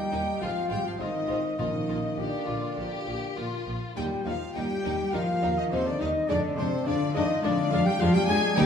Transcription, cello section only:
Already playing: G3
0.42 F3
0.72 G3
0.86 F3
1.00 D#3
1.59 D#3
2.18 D3
3.97 G3
4.26 F3
4.56 G3
5.14 F3
5.58 D#3
5.72 C3
5.87 D3
6.01 D#3
6.30 D3
6.58 C3
6.87 D3
7.16 D#3
7.44 D3
7.72 F3
7.87 G3
8.01 F3
8.15 G3
8.29 G#3
8.57 G3

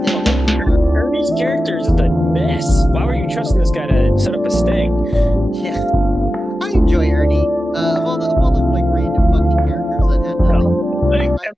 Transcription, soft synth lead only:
0.69 D5
1.31 E5
1.90 F5
3.46 D5
3.52 C5
4.33 D5
5.14 D5
5.55 F5
7.17 D5
7.80 E5
8.39 F5
10.01 C5
10.82 D5

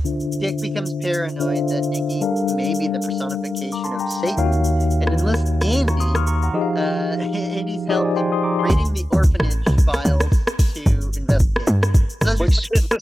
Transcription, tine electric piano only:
0.05 D3 D4 F4 C5 E5
1.40 D3 D4 F4 C5 E5
1.48 F5
2.21 G3 D4 A4 A#4 F5
3.72 A#5 D6
3.84 A5 C6
3.99 G5 A#5
4.27 E5 G5
4.37 D#3 D#4 F4 C#5 F5
4.44 F#4
5.89 A#5 C#6
6.00 C6 D#6
6.16 C#6 F6
6.27 A#5 C#6
6.43 F#5 A#5
6.53 F3 D#4 G4 G#4 D#5
6.61 F5
7.88 F3 D#4 G4 G#4 C5 D#5
7.96 D5
8.05 G#5
8.16 G5 G#5 C6
8.32 C6 D#6
8.43 A#5 D6
8.59 G#5 C6

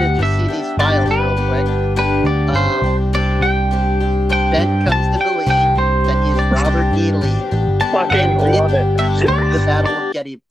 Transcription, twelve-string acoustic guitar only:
Already playing: G3 B3 D4 G4
0.19 G3 B3 D4 G4
0.48 G3 B3 D4 G4
0.79 G2 D3 G3 B3 D4 G4
1.06 G3 B3 D4 G4
1.36 G3 B3 D4 G4
1.66 G3 B3 D4 G4
1.96 G2 D3 G3 B3 D4 G4
2.25 G3 B3 D4 G4
2.54 G3 B3 D4 G4
2.84 C4 D4 G4
3.13 C3 G3 C4 D4 G4
3.42 C4 D4 G4
3.71 G3 C4 D4 G4
4.00 C4 D4 G4
4.29 C3 G3 C4 D4 G4
4.59 C4 D4 G4
4.88 G3 C4 D4 G4
5.16 C4 D4 G4
5.46 C3 G3 C4 D4 G4
5.75 C4 D4 G4
6.04 G3 C4 D4 G4
6.34 C4 D4 G4
6.64 C3 G3 C4 D4 G4
6.93 C4 D4 G4
7.21 G3 C4 D4 G4
7.51 G3 B3 D4 G4
7.80 G2 D3 G3 B3 D4 G4
8.10 G3 B3 D4 G4
8.39 G3 B3 D4 G4
8.68 G3 B3 D4 G4
8.98 G2 D3 G3 B3 D4 G4
9.26 G3 B3 D4 G4
9.56 G3 B3 D4 G4
9.86 G3 B3 D4 G4

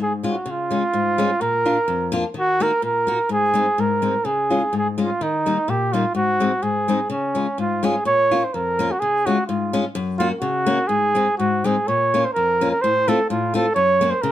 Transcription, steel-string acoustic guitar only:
Already playing: G#2
0.23 G#3 C#4 F4
0.46 C#3
0.70 G#3 C#4 F4
0.93 G#2
1.18 G#3 C#4 F4
1.41 A#2
1.65 A#3 D4 F4
1.88 F2
2.12 A#3 D4 F4
2.34 D#3
2.60 A#3 D#4 F#4
2.82 A#2
3.07 A#3 D#4 F#4
3.29 G#2
3.54 G#3 C4 D#4
3.78 G#2
4.02 G#3 C4 D#4
4.25 C#3
4.50 G#3 C#4 F4
4.73 G#2
4.98 G#3 C#4 F4
5.21 D#3
5.46 G3 A#3 D#4
5.68 A#2
5.93 G3 A#3 D#4
6.15 G#2
6.40 G#3 C4 D#4
6.63 G#2
6.88 G#3 C4 D#4
7.10 C#3
7.35 G#3 C#4 F4
7.58 G#2
7.83 G#3 C#4 F4
8.05 A#2
8.31 A#3 C#4 F4
8.54 F2
8.79 A#3 C#4 F4
9.02 C#3
9.26 G#3 C#4 F4
9.49 G#2
9.73 G#3 C#4 F4
9.95 F#2
10.20 A#3 C#4 F#4
10.42 C#3
10.66 A#3 C#4 F#4
10.89 G#2
11.15 G#3 C4 D#4
11.39 G#2
11.64 G#3 C4 D#4
11.88 A#2
12.14 A#3 C#4 F4
12.36 F2
12.61 A#3 C#4 F4
12.84 A2
13.08 A3 C4 F4
13.30 A2
13.54 A3 C4 F4
13.76 F#2
14.01 A#3 C#4 F#4
14.23 C#3

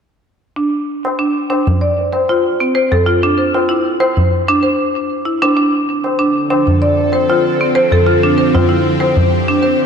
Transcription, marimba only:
0.56 D4
1.19 D4
1.50 D4
1.81 D5
2.13 C5
2.29 F4
2.60 C4
2.75 C5
2.92 A4
3.06 F4
3.23 D4
3.38 C5
3.54 F4
3.69 E4
4.00 C5
4.48 D4
4.63 C5
5.25 E4
5.42 D4
5.57 D4
6.19 D4
6.50 D4
6.82 D5
7.13 C5
7.30 F4
7.61 C4
7.75 C5
7.92 A4
8.07 F4
8.23 D4
8.38 C5
8.55 F4
8.69 E4
9.00 C5
9.48 D4
9.63 C5

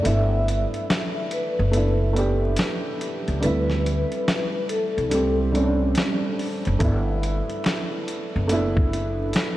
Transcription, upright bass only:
0.06 G1
1.59 F#1
3.28 C#2
3.44 D2
4.98 C2
6.67 F#1
6.81 G1
8.36 F#1

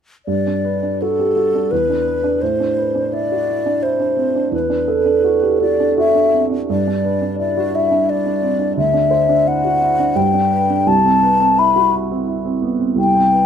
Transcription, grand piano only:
0.27 G2
0.47 D4
0.65 B4
0.83 D4
1.02 F#4
1.19 G4
1.36 F#4
1.55 D4
1.72 E2
1.90 D4
2.07 B4
2.24 D4
2.42 A2
2.60 D4
2.77 B4
2.95 D4
3.13 E4
3.32 F#4
3.49 E4
3.66 D4
3.82 E4
4.00 D4
4.17 C4
4.35 D4
4.52 E2
4.70 D4
4.88 A4
5.06 D4
5.24 F#4
5.42 G4
5.61 F#4
5.80 D4
5.98 F#4
6.15 D4
6.34 C4
6.51 D4
6.70 G2
6.87 D4
7.04 B4
7.22 D4
7.39 E4
7.57 F#4
7.74 E4
7.91 D4
8.09 E4
8.26 D4
8.42 C4
8.59 D4
8.77 D2
8.94 D4
9.11 C5
9.29 D4
9.47 E4
9.64 F#4
9.82 E4
9.99 D4
10.16 G2
10.34 D4
10.52 B4
10.70 D4
10.87 C2
11.05 C4
11.23 B4
11.40 C4
11.59 E4
11.76 F#4
11.93 E4
12.11 C4
12.27 E4
12.45 C4
12.62 B3
12.79 C4
12.96 C2
13.14 C4
13.32 B4

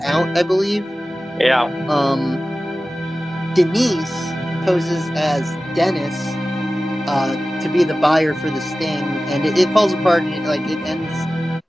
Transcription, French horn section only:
0.08 G3 E4
2.82 G3 E4
5.58 G3 D#4
8.29 G3 D#4
10.99 G3 E4

